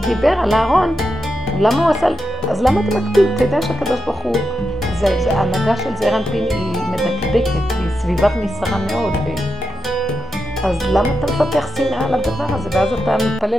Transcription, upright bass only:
X:1
M:4/4
L:1/8
Q:1/4=125
K:Ephr
V:1 name="Upright bass" clef=bass
B,,,3 D,,3 E,,2- | E,,3 ^G,,3 E,,2- | E,,3 B,,,3 A,,,2- | A,,,3 A,,2 C,, B,,,2- |
B,,,3 ^F,,3 E,,2- | E,,3 B,,,2 B,,, A,,,2- | [K:Am] A,,,3 A,,3 F,,2 |]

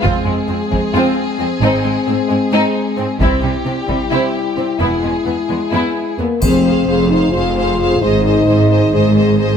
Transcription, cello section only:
X:1
M:7/8
L:1/8
Q:1/4=132
K:Abmix
V:1 name="Cello section" clef=bass
F,, F,, F,, F,, F,, z F,, | A,, A,, A,, A,, A,, z A,, | C, C, C, C, C, z C, | =E,, E,, E,, E,, E,, z E,, |
F,,2 F,,2 F,,3 | A,,2 A,,2 A,,3 |]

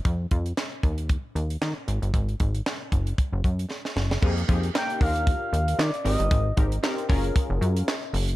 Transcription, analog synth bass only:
X:1
M:4/4
L:1/16
Q:"Swing 16ths" 1/4=115
K:Fdor
V:1 name="Analog synth bass" clef=bass
F,,2 F,,2 z2 E,,3 z E,,2 E, z A,,, G,,, | A,,,2 A,,,2 z2 _G,,,2 z G,,, _G,,2 z2 G,,,2 | F,,2 F,,2 z2 E,,3 z E,,2 E, z A,,, G,,, | A,,,2 A,,,2 z2 _G,,,2 z G,,, _G,,2 z2 G,,,2 |]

